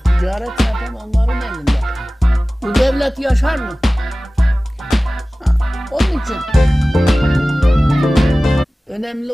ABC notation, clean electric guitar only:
X:1
M:4/4
L:1/16
Q:1/4=111
K:Ddor
V:1 name="Clean electric guitar"
[CFA] z2 [CFB] z [CFA] z3 [CFA] [CFB] z2 [CFA] [CFB] z | [F,B,E] z2 [F,B,F] z [F,B,E] z3 [F,B,E] [F,B,F] z2 [F,B,E] [G,B,G] z | [G,B,E] z2 [G,B,G] z [G,B,E] z3 [G,B,E] [G,B,G] z2 [G,B,E] [G,B,G] z | [CFA] z2 [CFA] z [CFA] z4 [CFA] z [CFB] z2 [CFA] |]